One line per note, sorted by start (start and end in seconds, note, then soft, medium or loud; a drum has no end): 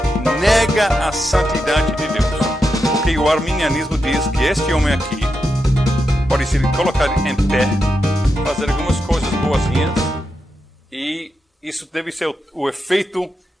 0.00 0.47 A#1 loud
0.00 0.17 D4 medium
0.00 0.22 D5 medium
0.00 0.23 F5 loud
0.00 kick medium
0.00 closed hi-hat medium
0.04 0.17 F4 medium
0.04 0.18 A#4 medium
0.15 high conga medium
0.25 0.45 D4 medium
0.25 0.45 F4 medium
0.25 0.45 A#4 medium
0.25 0.45 C5 medium
0.25 0.48 D#5 loud
0.25 closed hi-hat medium
0.25 low conga medium
0.37 closed hi-hat medium
0.47 1.33 F2 loud
0.47 0.87 A#4 medium
0.47 0.89 D5 loud
0.47 kick loud
0.47 cross-stick medium
0.47 closed hi-hat medium
0.60 0.65 D4 medium
0.60 0.65 F4 medium
0.60 0.65 A#4 loud
0.69 0.82 D4 medium
0.69 0.82 F4 medium
0.69 0.83 A#4 medium
0.69 cross-stick medium
0.69 closed hi-hat medium
0.69 high conga medium
0.69 low conga medium
0.81 closed hi-hat medium
0.90 1.04 D4 medium
0.90 1.04 F4 medium
0.90 1.04 C5 medium
0.90 1.30 D5 medium
0.90 1.34 F5 loud
0.90 kick medium
0.90 cross-stick medium
0.90 closed hi-hat medium
1.12 1.32 D4 medium
1.12 1.32 F4 medium
1.12 1.31 A#4 medium
1.12 closed hi-hat medium
1.24 closed hi-hat medium
1.33 2.19 D#2 medium
1.33 1.41 A#4 medium
1.33 1.40 D#5 loud
1.33 kick loud
1.33 closed hi-hat medium
1.42 1.57 D#4 medium
1.42 1.57 G4 medium
1.42 1.57 A#4 medium
1.42 1.48 D#5 medium
1.50 1.55 D#5 medium
1.55 1.63 D#5 medium
1.55 cross-stick medium
1.55 closed hi-hat medium
1.55 high conga medium
1.64 1.72 D#4 medium
1.64 1.72 G4 medium
1.64 1.73 A#4 medium
1.64 1.70 D#5 medium
1.64 closed hi-hat medium
1.72 1.89 D#4 medium
1.72 1.90 G4 medium
1.72 1.78 D#5 medium
1.72 kick medium
1.77 1.90 A#4 medium
1.77 1.86 D#5 medium
1.77 closed hi-hat medium
1.87 1.92 D#5 medium
1.87 high conga medium
1.93 2.00 D#5 medium
1.93 closed hi-hat loud
1.98 2.17 D#4 medium
1.98 2.17 G4 medium
1.98 2.18 A#4 medium
1.98 2.08 D#5 medium
1.98 low conga medium
2.09 2.14 D#5 medium
2.09 closed hi-hat medium
2.09 high conga medium
2.16 2.23 D#5 medium
2.16 kick loud
2.16 snare medium
2.24 2.31 D#5 medium
2.32 2.37 D#4 medium
2.32 2.37 G4 medium
2.32 2.37 A#4 medium
2.32 2.38 D#5 medium
2.40 2.54 D#4 medium
2.40 2.54 G4 medium
2.40 2.54 C5 medium
2.40 2.46 D#5 medium
2.40 snare medium
2.40 high conga medium
2.40 low conga medium
2.48 2.54 D#5 medium
2.62 2.76 D#4 medium
2.62 2.76 G4 medium
2.62 2.76 C5 medium
2.62 kick medium
2.62 snare loud
2.62 low conga medium
2.73 snare medium
2.73 high conga medium
2.83 3.04 D#4 medium
2.83 3.04 G4 medium
2.83 3.04 A#4 loud
2.83 snare loud
2.83 low conga medium
2.94 snare medium
3.04 3.24 D#2 medium
3.04 kick loud
3.04 closed hi-hat medium
3.17 3.23 D#4 medium
3.17 3.23 G4 medium
3.17 3.23 A#4 medium
3.17 high conga medium
3.26 3.41 D#4 medium
3.26 3.40 G4 medium
3.26 3.41 A#4 medium
3.26 cross-stick medium
3.26 closed hi-hat medium
3.37 closed hi-hat medium
3.37 high conga medium
3.47 3.56 D#4 medium
3.47 3.56 G4 medium
3.47 3.56 C5 medium
3.47 kick medium
3.47 closed hi-hat medium
3.59 3.85 D#4 medium
3.59 3.85 G4 medium
3.59 3.86 A#4 medium
3.69 3.89 A#1 medium
3.69 closed hi-hat medium
3.69 low conga medium
3.81 closed hi-hat medium
3.91 4.78 A#1 medium
3.91 kick medium
3.91 cross-stick medium
3.91 closed hi-hat medium
4.03 4.09 D#4 medium
4.03 4.09 G4 medium
4.03 4.09 A#4 medium
4.13 4.27 D#4 medium
4.13 4.27 G4 medium
4.13 4.27 A#4 medium
4.13 cross-stick medium
4.13 closed hi-hat medium
4.13 high conga medium
4.25 closed hi-hat medium
4.25 high conga medium
4.35 4.49 D#4 medium
4.35 4.49 G4 medium
4.35 4.49 A#4 medium
4.35 kick medium
4.35 cross-stick medium
4.35 closed hi-hat medium
4.57 4.77 D#4 medium
4.57 4.77 G4 medium
4.57 4.77 A#4 medium
4.57 closed hi-hat medium
4.57 low conga medium
4.68 closed hi-hat medium
4.78 4.97 F2 medium
4.78 kick loud
4.78 closed hi-hat medium
4.90 4.96 F4 medium
4.90 4.96 G#4 medium
4.90 4.96 C5 medium
4.90 high conga medium
5.00 5.14 F4 medium
5.00 5.14 G#4 medium
5.00 5.14 C5 medium
5.00 cross-stick medium
5.00 closed hi-hat medium
5.11 closed hi-hat medium
5.11 high conga medium
5.21 5.29 F4 medium
5.21 5.29 G#4 medium
5.21 5.29 D#5 medium
5.21 kick medium
5.21 closed hi-hat medium
5.33 5.59 F4 medium
5.33 5.59 G#4 medium
5.33 5.59 D#5 medium
5.43 5.62 C2 medium
5.43 closed hi-hat medium
5.43 low conga medium
5.55 closed hi-hat medium
5.64 6.41 C2 medium
5.64 kick loud
5.64 cross-stick medium
5.64 closed hi-hat medium
5.76 5.82 F4 medium
5.76 5.83 G#4 medium
5.76 5.82 D#5 medium
5.86 6.00 F4 medium
5.86 6.00 G#4 medium
5.86 6.00 C5 medium
5.86 cross-stick medium
5.86 closed hi-hat medium
5.86 high conga medium
5.98 closed hi-hat medium
5.98 high conga medium
6.08 6.22 F4 medium
6.08 6.22 G#4 medium
6.08 6.22 C5 medium
6.08 kick medium
6.08 cross-stick medium
6.08 closed hi-hat medium
6.30 6.49 F4 medium
6.30 6.50 G#4 medium
6.30 6.50 C5 loud
6.30 closed hi-hat medium
6.30 low conga medium
6.42 closed hi-hat medium
6.51 6.70 C2 medium
6.51 kick loud
6.51 closed hi-hat medium
6.64 6.69 D#4 medium
6.64 6.69 G4 medium
6.64 6.69 C5 medium
6.64 high conga medium
6.73 6.86 D#4 medium
6.73 6.87 G4 medium
6.73 6.87 C5 medium
6.73 cross-stick medium
6.73 closed hi-hat medium
6.85 closed hi-hat medium
6.85 high conga medium
6.94 7.01 D#4 medium
6.94 7.02 G4 medium
6.94 7.02 C5 medium
6.94 kick medium
6.94 closed hi-hat medium
7.07 7.32 D#4 medium
7.07 7.32 G4 medium
7.07 7.32 C5 medium
7.16 7.35 G2 medium
7.16 closed hi-hat medium
7.16 low conga medium
7.29 closed hi-hat medium
7.38 8.26 G2 medium
7.38 kick loud
7.38 cross-stick medium
7.38 closed hi-hat medium
7.49 7.56 D#4 loud
7.49 7.56 G4 medium
7.49 7.56 C5 loud
7.59 7.73 D#4 medium
7.59 7.73 G4 medium
7.59 7.73 D5 medium
7.59 cross-stick medium
7.59 closed hi-hat medium
7.59 high conga medium
7.71 closed hi-hat medium
7.71 high conga medium
7.81 7.95 D#4 medium
7.81 7.95 G4 medium
7.81 7.95 D#5 medium
7.81 kick medium
7.81 cross-stick medium
7.81 closed hi-hat medium
8.03 8.22 D#4 medium
8.03 8.23 G4 medium
8.03 8.22 A#4 medium
8.03 closed hi-hat medium
8.03 low conga medium
8.16 closed hi-hat medium
8.24 8.43 A#1 loud
8.24 kick loud
8.24 closed hi-hat medium
8.36 8.42 D4 medium
8.36 8.42 F4 medium
8.36 8.42 A#4 medium
8.45 8.59 D4 medium
8.45 8.59 F4 medium
8.45 8.59 C5 medium
8.45 cross-stick medium
8.45 closed hi-hat medium
8.58 closed hi-hat medium
8.58 high conga medium
8.67 8.75 D4 medium
8.67 8.75 F4 medium
8.67 8.75 G4 medium
8.67 kick medium
8.67 closed hi-hat medium
8.78 9.04 D4 medium
8.78 9.04 F4 medium
8.78 9.05 C5 medium
8.89 9.08 F2 medium
8.89 closed hi-hat medium
8.89 high conga medium
8.89 low conga medium
9.01 closed hi-hat medium
9.11 9.86 F2 medium
9.11 kick loud
9.11 snare medium
9.22 9.28 D4 medium
9.22 9.29 F4 medium
9.22 9.28 G#4 medium
9.22 snare medium
9.32 9.46 D4 medium
9.32 9.46 F4 medium
9.32 9.46 G4 medium
9.32 high tom medium
9.32 high conga medium
9.43 high tom medium
9.43 high conga medium
9.43 low conga medium
9.53 9.67 D4 medium
9.53 9.67 F4 medium
9.53 9.67 G4 medium
9.53 kick medium
9.53 mid tom medium
9.65 mid tom medium
9.75 9.95 D4 medium
9.75 9.95 F4 medium
9.75 9.95 A#4 medium
9.75 floor tom loud
9.75 low conga medium
9.87 floor tom medium
9.96 10.17 D#2 medium
9.96 10.17 D#4 medium
9.96 10.17 G4 medium
9.96 10.17 A#4 medium
9.96 snare loud
9.96 floor tom loud
9.96 high conga medium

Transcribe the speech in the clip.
nega a santidade de Deus. Porque o arminianismo diz que este homem aqui pode ser colocado em pé fazer algumas coisas boazinhas e isso deve ser o, o efeito